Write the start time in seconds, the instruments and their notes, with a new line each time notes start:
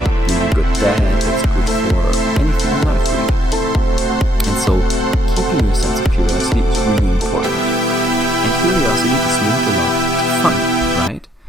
0.04 grand piano A3 C4 E4 A4, supersaw synth A3 C4 E4 A4 C5 E5 C6, kick
0.29 open hi-hat
0.40 supersaw synth A3 C4 E4 C5 E5
0.52 kick
0.63 supersaw synth A3 C4 E4 C5 F#5
0.75 open hi-hat
0.86 supersaw synth A3 C4 E4 C5 F#5
0.97 grand piano A3 C4 E4 G4, kick
1.09 supersaw synth A3 C4 E4 C5 E5
1.21 open hi-hat
1.32 supersaw synth A3 C4 E4 C5 E5
1.44 supersaw synth A3 C4 E4 C5 F#5, kick
1.67 grand piano A3 C4 E4 A4, supersaw synth A3 C4 E4 C5 E5, open hi-hat
1.89 grand piano A3 C4 E4 A4, supersaw synth A3 E4 E5, kick
2.13 open hi-hat
2.25 supersaw synth A3 C4 E4 C5 E5
2.36 kick
2.48 supersaw synth A3 C4 E4 C5 F#5
2.59 open hi-hat
2.71 supersaw synth A3 C4 E4 C5 F#5
2.81 grand piano A3 C4 E4 G4, supersaw synth A3 C4 E4 C5 G5, kick
2.94 supersaw synth A3 C4 E4 C5 E5
3.06 open hi-hat
3.17 supersaw synth A3 C4 E4 C5 E5
3.29 supersaw synth A3 C4 E4 C5 F#5, kick
3.51 grand piano A3 C4 E4 A4, supersaw synth A3 C4 E4 C5 E5, open hi-hat
3.74 grand piano A3 C4 F#4 A4, supersaw synth A3 F#5, kick
3.98 open hi-hat
4.09 supersaw synth A3 C4 F#4 C5 F#5
4.21 kick
4.33 supersaw synth A3 C4 F#4 C5 A5
4.44 open hi-hat
4.56 supersaw synth A3 C4 F#4 C5 A5
4.66 grand piano A3 C4 F#4 A4, supersaw synth C4 C5, kick
4.79 supersaw synth A3 C4 F#4 C5 F#5
4.90 open hi-hat
5.02 supersaw synth A3 C4 F#4 C5 F#5
5.13 supersaw synth A3 A5, kick
5.36 grand piano A3 C4 F#4 A4, supersaw synth A3 C4 F#4 C5 F#5, open hi-hat
5.58 grand piano A3, supersaw synth C4 C5 D6, kick
5.83 open hi-hat
5.94 supersaw synth A3 C4 F#4 C5 F#5
6.06 kick
6.17 supersaw synth A3 C4 F#4 C5 A5
6.29 open hi-hat
6.40 supersaw synth A3 C4 F#4 C5 A5, open hi-hat
6.51 grand piano A3 C4 F#4 A4, supersaw synth A3 C4 F#4 C5 F#5, kick
6.63 supersaw synth A3 C4 F#4 C5 F#5
6.74 grand piano A3 C4 F#4 A4, supersaw synth A3 C4 F#4 C5 A5, open hi-hat
6.86 supersaw synth A3 C4 F#4 C5 F#5
6.98 kick
7.20 grand piano A3 C4 F#4 A4, supersaw synth A3 C4 F#4 C5 E5, open hi-hat
7.42 grand piano G3 B3 E4 G4, supersaw synth B3 E4 G4 E5 G5 B5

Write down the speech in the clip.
being a good dad, that's good for anything in life, really. And so, keeping your sense of curiosity is really important. And curiosity is linked a lot to fun, right?